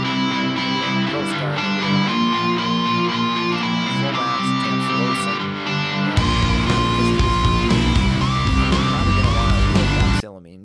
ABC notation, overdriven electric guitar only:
X:1
M:4/4
L:1/8
Q:1/4=118
K:Cmix
V:1 name="Overdriven electric guitar" clef=bass
[C,G,C] [C,G,C] [C,G,C] [C,G,C] [G,,D,G,] [G,,D,G,] [G,,D,G,] [G,,D,G,] | [B,,F,B,] [B,,F,B,] [B,,F,B,] [B,,F,B,] [B,,F,B,] [B,,F,B,] [B,,F,B,] [C,G,C] | [C,G,C] [C,G,C] [C,G,C] [C,G,C] [G,,D,G,] [G,,D,G,] [G,,D,G,] [G,,D,G,] | [B,,F,B,] [B,,F,B,] [B,,F,B,] [B,,F,B,] [B,,F,B,] [B,,F,B,] [B,,F,B,] [C,G,C] |
[C,G,C] [C,G,C] [C,G,C] [C,G,C] [G,,D,G,] [G,,D,G,] [G,,D,G,] [G,,D,G,] |]